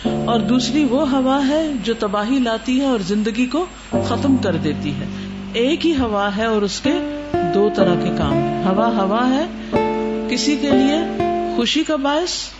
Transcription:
X:1
M:4/4
L:1/8
Q:1/4=62
K:Dm
V:1 name="Nylon-string guitar"
z8 | z6 D F- | F F3 A2 G F |]
V:2 name="Grand piano"
[A,DFd]8 | [B,FGd]8 | [A,DFd]2 [A,DFd]2 [A,DFd]2 [A,DFd]2 |]
V:3 name="Grand piano" clef=bass
[D,,D,]8 | [G,,,G,,]8 | D,3 z4 z |]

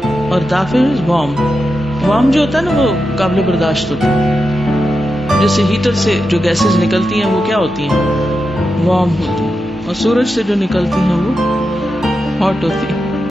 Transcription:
X:1
M:6/8
L:1/8
Q:3/8=91
K:D
V:1 name="Grand piano"
[Aa]6 | [Bb]3 [Dd]3 | [Ee]6 | [Ff]3 z3 |
[K:Dm] [dd']6 | [^c^c']3 [Aa]3 | [cc']3 [Bb]3 | [Aa]4- [Aa] z |
z [dad']2 [cc']3 | [Bgb]3 [Gdg]3 |]
V:2 name="Grand piano" clef=bass
[D,,,D,,]3 [A,DF]3 | [D,,,D,,]3 [G,B,]3 | [C,,,C,,]3 [G,A,E]3 | [D,,,D,,]3 [F,A,D]3 |
[K:Dm] [G,,,G,,]3 [G,B,E]3 | [A,,,A,,]3 [G,A,E]3 | [D,,,D,,F,A,D]3 [G,,,G,,E,B,E]3 | [A,,,A,,E,DE]3 [A,,,A,,E,^CE]3 |
D,, D F, A, F, D | D,, D G, B, G, D |]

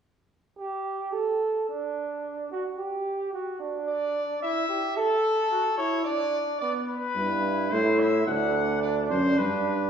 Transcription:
X:1
M:3/4
L:1/8
Q:1/4=109
K:G
V:1 name="Trumpet"
z6 | z6 | z2 d2 e2 | A3 ^c d2 |
d B3 c e | f2 d c B2 |]
V:2 name="Flugelhorn"
z2 G2 A2 | D3 F G2 | F D3 E G | A2 F E D2 |
B, z E4 | D4 D2 |]
V:3 name="Bass trombone" clef=bass
z6 | z6 | z6 | z6 |
z2 G,,2 A,,2 | D,,3 F,, G,,2 |]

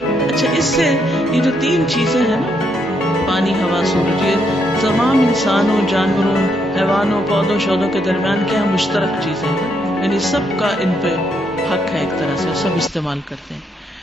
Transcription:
X:1
M:4/4
L:1/16
Q:1/4=112
K:C#m
V:1 name="Violin"
z d d' c' z d' c' z2 c' z4 c' z | [K:F#m] z3 c' b z c' b z2 b z4 b | z3 c' b z c' b z2 b z4 b | z4 b z c' b z6 z b |
z4 b z c' b z6 z b | z4 c' z e' c' z8 |]
V:2 name="Clean electric guitar"
B z d g G z d B d z B c G z g e | [K:F#m] A z c f G z c A c z A B G z f e | A z c f G z c A c z A B G z f e | A z c f G z c A c z A B G z f e |
A z c f G z c A c z A B G z f e | B z e a A z e B e z B c A z a f |]
V:3 name="String section"
z16 | [K:F#m] [Ae]16- | [Ae]12- [Ae]3 z | z16 |
z16 | [Ac]16 |]
V:4 name="Grand piano"
E B E D G B c C E D G E G B G B | [K:F#m] A F A F E G A B C F E G F G A G | A F A F E G A B C F E G F G A G | A F A F E G A B C F E G F G A z |
A F A F E G A B C F E G F G A z | B F B F E A B c z F E z F A B z |]
V:5 name="Cello" clef=bass
G, C, D, B, C, E, D, E, G, E, z D, E, C, E, B, | [K:F#m] G, C, E, A, C, F, E, z G, F, z2 F, C, F, A, | G, C, E, A, C, F, E, z G, F, z2 F, C, F, A, | z C, E, A, C, z E, z G, F, z2 F, C, F, A, |
z C, E, A, C, z E, z G, F, z2 F, C, F, A, | z C, E, z C, z3 A, F, z2 F, C, F, B, |]
V:6 name="Bassoon" clef=bass
C,,16 | [K:F#m] F,,16- | F,,16- | F,,16- |
F,,16 | F,,16 |]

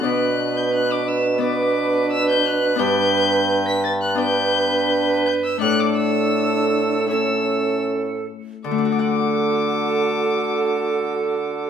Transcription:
X:1
M:4/4
L:1/16
Q:1/4=83
K:D
V:1 name="Violin"
f'3 g' f' d' e'2 d'4 e' g' f'2 | g'4- g' b' a' f' g'6 g' e' | f' d' e'6 e'4 z4 | d'16 |]
V:2 name="Recorder"
B8 B8 | B6 z2 B8 | A8 A6 z2 | A16 |]
V:3 name="Harp"
[B,Dd]8 [B,Dd]8 | [B,Dd]8 [B,Dd]8 | [A,Dd]8 [A,Ec]8- | [A,Ec]16 |]
V:4 name="Harp"
B,,16 | G,,16 | A,,12- A,,2 z2 | [D,A,DFdf]16 |]
V:5 name="Trombone"
D8 D8 | D6 z2 D8 | D8 C6 z2 | F16 |]
V:6 name="Bassoon" clef=bass
B,,16 | G,,12- G,,2 z2 | A,,12- A,,2 z2 | D,16 |]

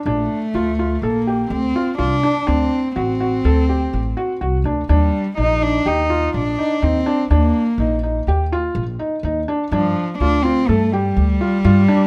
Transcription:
X:1
M:5/4
L:1/8
Q:1/4=124
K:Gm
V:1 name="Felt piano"
D2 F F A G2 F F D | D2 ^F F A G2 F F D | D2 E E G F2 E E D | D2 E E G F2 E E D |
D2 F F A G2 F F D |]
V:2 name="Cello"
A,4 B,2 C2 D2 | C2 C6 z2 | G,2 E D E2 D2 C2 | B,4 z6 |
F,2 D C A, G,4- G, |]
V:3 name="Upright bass" clef=bass
B,,, z D,,2 B,,,2 D,, z C,, z | D,, z A,,,2 D,,2 A,,, z C,, D,, | E,, z B,,,2 E,,2 B,,, z E,, z | E,, z B,,,2 E,,2 B,,, z E,, z |
G,, z D,,2 G,,2 D,, z G,, z |]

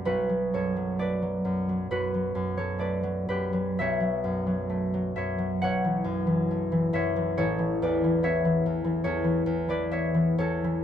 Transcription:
X:1
M:4/4
L:1/16
Q:1/4=67
K:Amix
V:1 name="Harp"
[FB]2 [Ac]2 [Bd]4 [FB]3 [Ac] [Bd]2 [GB]2 | [ce]6 [ce]2 [cf]6 [ce]2 | [Ac]2 [Bd]2 [ce]4 [Ac]3 [Bd] [ce]2 [Ac]2 |]
V:2 name="Harp" clef=bass
[B,,,A,] F, F,, F, A, F, F,, F, F,, F, F,, F, A, F, F,, F, | B,,, F, F,, F, A, F, F,, F, B,,, E, F,, E, A, E, F,, E, | A,,, E, E,, E, B, E, E,, E, E,, E, E,, E, B, E, E,, E, |]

